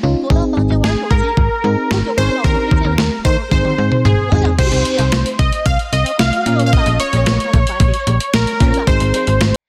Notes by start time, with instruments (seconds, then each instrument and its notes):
0.03 fm bass C#2, fm electric piano C#4 D#4 F4
0.30 fm bass G#1, fm electric piano C4 D#4 G#4, kick
0.57 fm bass G#1
0.70 fm bass G#1
0.84 fm bass G#1, analog polysynth G#4, snare
1.11 fm bass G#2, analog polysynth A#4, kick
1.37 fm bass G#1, kick
1.64 fm bass G#2, fm electric piano C4 D#4 G#4
1.91 fm bass G#1, snare
2.17 fm bass G#1, fm electric piano C4 D#4 G#4, analog polysynth C5
2.44 fm bass D#2, fm electric piano C4 D#4 G4, analog polysynth A#4, kick
2.71 fm bass D#2, kick
2.84 fm bass D#2
2.98 fm bass D#2, snare
3.25 fm bass D#3, analog polysynth C5, kick
3.51 fm bass G#1, fm electric piano C4 D#4 G#4, analog polysynth C5, kick, high tom
3.65 high tom
3.78 fm bass G#2, fm electric piano C4 D#4 G#4
3.92 mid tom
4.05 fm bass G#1, analog polysynth G#4, mid tom
4.32 fm bass G#1, fm electric piano C4 D#4 G#4, floor tom
4.45 floor tom
4.59 fm bass C2, fm electric piano C4 D#4 G4, analog polysynth C5, kick, closed hi-hat, crash
4.72 fm bass C2, closed hi-hat
4.85 closed hi-hat
4.99 fm bass C2, closed hi-hat
5.12 fm bass C2, snare, closed hi-hat
5.26 closed hi-hat
5.39 fm bass C2, analog polysynth D#5, kick, closed hi-hat
5.53 closed hi-hat
5.66 fm bass C2, analog polysynth F5, kick, closed hi-hat
5.79 closed hi-hat
5.93 fm bass C2, analog polysynth D#5, closed hi-hat
6.06 closed hi-hat
6.19 fm bass C2, analog polysynth F5, snare, closed hi-hat
6.33 closed hi-hat
6.46 fm bass A#2, fm electric piano C#4 F4 A#4, closed hi-hat
6.60 closed hi-hat
6.66 analog polysynth F5
6.73 analog polysynth D#5, kick, closed hi-hat
6.86 fm bass A#1, closed hi-hat
7.00 analog polysynth C#5, closed hi-hat
7.13 fm bass A#1, closed hi-hat
7.26 fm bass A#1, snare, closed hi-hat
7.40 closed hi-hat
7.53 fm bass A#1, kick, closed hi-hat
7.67 closed hi-hat
7.80 fm bass A#1, kick, closed hi-hat
7.94 closed hi-hat
8.07 fm bass A#1, closed hi-hat
8.20 closed hi-hat
8.34 fm bass A#1, analog polysynth A#4, snare, closed hi-hat
8.47 closed hi-hat
8.60 fm bass A#2, fm electric piano C#4 F4 A#4, kick, closed hi-hat
8.74 closed hi-hat
8.87 fm bass G#1, fm electric piano C4 D#4 G#4, analog polysynth C5, kick, closed hi-hat
9.00 fm bass G#1, closed hi-hat
9.14 closed hi-hat
9.27 fm bass G#1, closed hi-hat
9.41 fm bass G#1, snare, closed hi-hat